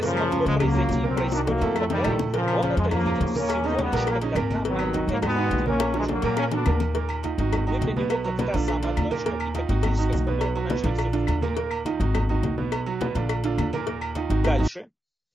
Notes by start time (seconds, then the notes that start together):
Already playing: F#2
0.03 A#2 C#3 F3 A#3 A#4, cowbell, high conga
0.17 high conga, low agogo, claves
0.31 C#3 C#4 F4, cowbell, high conga, low agogo
0.46 C#2 F3 G#3, cowbell, high conga
0.60 C#3 F#3 A#3 C#4 F4, cowbell, high conga, low conga, low agogo, claves
0.74 C#3 C#4 F4, high conga, low conga, low agogo
0.89 C2, cowbell, high conga
1.03 A#2 F#3 A#3 C4 A#4, high conga
1.17 cowbell, high bongo, high conga, low agogo, claves
1.32 D#3 A#3 D4 D#4 F#4, high bongo, high conga, low agogo
1.47 F#3 A#3, cowbell, low bongo, high conga
1.61 F2 A2 A3 A4, cowbell, low agogo
1.76 F3 A3, cowbell, high conga, low agogo, claves
1.90 C3 D#3 G3 C4 D#4, cowbell, low bongo, high conga
2.04 A#1 A2 A3 A4, cowbell, high conga, low timbale, low agogo, claves
2.19 low bongo, high conga, low agogo
2.34 A#2 C#3 F3 A#3 A#4, cowbell, high conga
2.48 high conga, low agogo, claves
2.63 C#3 C#4 F4, cowbell, high conga, low agogo
2.77 F2 F3 G#3, cowbell
2.91 C#3 F3 A#3 C#4 F4, cowbell, high conga, low conga, low agogo, claves
3.06 C#3 C#4 F4, high conga, low conga, low agogo
3.20 D#2, cowbell, high conga, low timbale
3.35 A#2 A#3 C#4 A#4, high conga
3.49 cowbell, high conga, low agogo, claves
3.64 C#3 B3 C#4 D#4, high conga, low agogo
3.79 G3 B3, cowbell, high conga
3.92 A#1 A#2 A#3 A#4, cowbell, high conga, low agogo
4.07 G3 A#3, cowbell, high conga, low agogo, claves
4.21 C#3 C#4 D#4, cowbell, high conga
4.35 G#1 A#2 A#3 A#4, cowbell, high conga, low timbale, low agogo, claves
4.50 high conga, low agogo
4.65 B2 D#3 F#3 B3 B4, cowbell, high conga
4.79 high conga, low agogo, claves
4.93 D#3 D#4 F#4, cowbell, high conga, low agogo
5.08 G#2 F#3 A#3, cowbell, high conga
5.22 D#3 G#3 B3 D#4 F#4, cowbell, high conga, low conga, low agogo, claves
5.36 D#3 D#4 F#4, high conga, low agogo
5.50 A#1, cowbell, high conga, low timbale
5.66 A#2 A#3 C#4 A#4, high conga
5.80 cowbell, high bongo, low agogo, claves
5.94 D3 E3 G#3 D4 F#4, high bongo, high conga, low agogo
6.08 F#3 A#3, cowbell, high conga
6.22 A#2 A#3 A#4, cowbell, high conga, low agogo
6.37 A#3 C#4, cowbell, low bongo, low agogo, claves
6.51 D3 B3 D4 F#4, cowbell, low bongo, high conga
6.66 D#2 A#2 A#3 A#4, cowbell, low bongo, high conga, low agogo, claves
6.80 low bongo, low agogo
6.95 A#2 A#3 A#4, cowbell, high conga
7.09 high conga, low agogo, claves
7.23 D#3 D#4 F4, cowbell, high conga, low agogo
7.38 G#1 D#3 D#4 F#4, cowbell
7.52 cowbell, high conga, low conga, low agogo, claves
7.67 D#3 D#4 F#4, high conga, low agogo
7.81 B1, cowbell, high conga, low timbale
7.96 B2 B3 B4, high conga
8.10 cowbell, high conga, low agogo, claves
8.25 F#3 F#4, high conga, low agogo
8.39 B2 B3 B4, cowbell, high conga
8.54 A#1 D3 D4 F4, cowbell, high conga, low agogo
8.68 cowbell, high conga, low agogo, claves
8.83 D3 D4 F4, cowbell, high conga
8.97 D#2, cowbell, high conga, low agogo, claves
9.11 A#2 A#3 A#4, high conga, low agogo
9.26 A#2 A#3 A#4, cowbell, high conga
9.40 high conga, low agogo, claves
9.54 D#3 D#4 F4, cowbell, high conga, low agogo
9.69 G#1 D#3 D#4 F#4, cowbell
9.83 cowbell, high conga, low conga, low agogo, claves
9.98 D#3 D#4 F#4, high conga, low agogo
10.12 B1, cowbell, high conga
10.27 B2 B3 B4, high conga
10.41 cowbell, high conga, low agogo, claves
10.56 F#3 F#4, high conga, low agogo
10.70 B2 B3 B4, cowbell, high conga
10.84 A#1 D3 D4 F4, cowbell, high conga, low agogo
10.98 cowbell, high conga, low agogo, claves
11.13 D3 D4 F4, cowbell, high conga
11.27 D#2, cowbell, high conga, low agogo, claves
11.41 A#2 A#3 A#4, high conga, low agogo
11.57 A#2 A#3 A#4, cowbell
11.71 high conga, low agogo, claves
11.85 D#3 D#4 F4, cowbell, high conga, low agogo
12.00 G#1 D#3 D#4 F#4, cowbell
12.14 cowbell, high conga, low conga, low agogo, claves
12.29 D#3 D#4 F#4, high conga, low conga, low agogo
12.43 B1, cowbell, high conga
12.57 B2 B3 B4, high conga
12.72 cowbell, high conga, low agogo, claves
12.86 F#3 F#4, high conga, low agogo
13.00 B2 B3 B4, cowbell, high conga
13.15 A#1 D3 D4 F4, cowbell, low agogo
13.29 cowbell, high conga, low agogo, claves
13.44 D3 D4 F4, cowbell
13.58 D#2, cowbell, high conga, low agogo, claves
13.73 A#2 A#3 A#4, high conga, low agogo
13.87 A#2 A#3 A#4, cowbell, high conga
14.01 high conga, low agogo, claves
14.15 D#3 D#4 F4, cowbell, high conga, low agogo
14.30 G#1 D#3 D#4 F#4, cowbell, high conga
14.44 cowbell, high conga, low conga, low agogo, claves
14.59 D#3 D#4 F#4, high conga, low conga, low agogo